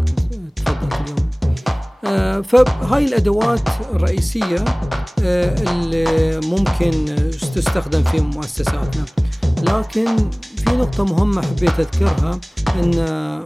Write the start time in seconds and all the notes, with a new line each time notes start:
Already playing: D#2
0.07 closed hi-hat, shaker
0.17 G#1, kick, closed hi-hat, shaker
0.32 shaker
0.57 G#1, closed hi-hat, shaker
0.67 G#1, kick, clap, closed hi-hat, shaker
0.82 mid tom, shaker
0.92 G#1, clap, closed hi-hat
1.07 closed hi-hat, shaker
1.17 kick, closed hi-hat, shaker
1.32 shaker
1.42 D#2, closed hi-hat, mid tom
1.57 closed hi-hat, shaker
1.67 kick, clap, closed hi-hat, shaker
1.82 shaker
2.07 clap, closed hi-hat, shaker
2.17 G#1, kick, closed hi-hat, shaker
2.32 shaker
2.57 G#1, closed hi-hat, shaker
2.67 G#1, kick, clap, closed hi-hat, shaker
2.82 mid tom, shaker
2.92 G#1, closed hi-hat
3.07 closed hi-hat, shaker
3.17 kick, closed hi-hat, shaker
3.32 shaker
3.43 clap, closed hi-hat, mid tom
3.57 G#1, closed hi-hat, shaker
3.67 kick, clap, closed hi-hat, shaker
3.82 shaker
3.93 D#2
4.07 closed hi-hat, shaker
4.17 G#1, kick, closed hi-hat, shaker
4.32 closed hi-hat, shaker
4.42 clap
4.57 G#1, closed hi-hat, shaker
4.67 G#1, kick, clap, closed hi-hat, shaker
4.82 mid tom, shaker
4.93 G#1, clap, closed hi-hat
5.07 closed hi-hat, shaker
5.18 kick, closed hi-hat, shaker
5.32 shaker
5.42 G#1, closed hi-hat, mid tom
5.57 closed hi-hat, mid tom, shaker
5.67 D#1, clap, closed hi-hat, shaker
5.82 shaker
5.93 closed hi-hat
6.07 clap, closed hi-hat, shaker
6.17 G#1, kick, closed hi-hat, shaker
6.32 closed hi-hat, shaker
6.42 open hi-hat, shaker
6.57 G#1, closed hi-hat, shaker
6.67 G#1, kick, clap, closed hi-hat, shaker
6.82 mid tom, shaker
6.92 G#1, open hi-hat, shaker
7.07 closed hi-hat, shaker
7.17 kick, closed hi-hat, shaker
7.32 shaker
7.42 open hi-hat, mid tom, shaker
7.57 G#1, closed hi-hat, shaker
7.67 kick, clap, closed hi-hat, shaker
7.82 shaker
7.92 D#2, open hi-hat, shaker
8.07 clap, open hi-hat, shaker
8.17 G#1, kick, closed hi-hat, shaker
8.32 closed hi-hat, shaker
8.42 open hi-hat, shaker
8.57 G#1, closed hi-hat, shaker
8.68 G#1, kick, clap, closed hi-hat, shaker
8.82 mid tom, shaker
8.93 G#1, open hi-hat, shaker
9.07 closed hi-hat, shaker
9.17 kick, closed hi-hat, shaker
9.32 shaker
9.43 D#2, open hi-hat, mid tom, shaker
9.57 closed hi-hat, mid tom, shaker
9.68 kick, clap, closed hi-hat, shaker
9.83 shaker
9.93 open hi-hat, shaker
10.07 clap, open hi-hat, shaker
10.18 G#1, kick, closed hi-hat, shaker
10.32 closed hi-hat, shaker
10.43 open hi-hat, shaker
10.57 G#1, closed hi-hat, shaker
10.68 G#1, kick, clap, closed hi-hat, shaker
10.82 mid tom, shaker
10.92 G#1, open hi-hat, shaker
11.07 closed hi-hat, shaker
11.18 kick, closed hi-hat, shaker
11.32 shaker
11.43 open hi-hat, mid tom, shaker
11.57 G#1, closed hi-hat, shaker
11.68 kick, clap, closed hi-hat, shaker
11.83 shaker
11.93 D#2, open hi-hat, shaker
12.07 clap, open hi-hat, shaker
12.18 G#1, kick, closed hi-hat, shaker
12.32 closed hi-hat, shaker
12.42 open hi-hat, shaker
12.57 G#1, closed hi-hat, shaker
12.67 G#1, kick, clap, closed hi-hat, shaker
12.82 mid tom, shaker
12.92 G#1, open hi-hat, shaker
13.07 closed hi-hat, shaker